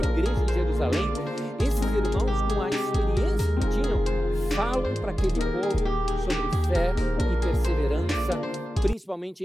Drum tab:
HH |x-----------x-----------x-----------------------x-----------x-----------x-----------x--x--x--x--|x-----------x---x---x---------------x-----------x-----------x-----------x-----------o-----------|x-----------x-----------x-----------------------x-----------x-----------x-----------x--x--x--x--|x-----------x---x---x---------------x-----------x-----------x-----x-----x-----------o-----------|
CP |------------------------------------------------x-----------------------------------------------|------------------------------------------------x-----------------------------------------------|------------------------------------------------x-----------------------------------------------|------------------------------------------------x-----------------------------------------------|
SD |------------------------------------------------o-----------------------------------------------|------------------------------------------------o-----------------------------------------------|------------------------------------------------o-----------------------------------------------|------------------------------------------------o-----------------------------------------------|

HH |x-----------x-----------x-----------------------x-----------x-----------x-----------x--x--x-----|
CP |------------------------------------------------x-----------------------------------------------|
SD |------------------------------------------------o-----------------------------------------------|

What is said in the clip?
igreja em Jerusalém. Esses irmãos, com a experiência que tinham, falam para aquele povo sobre fé e perseverança, principalmente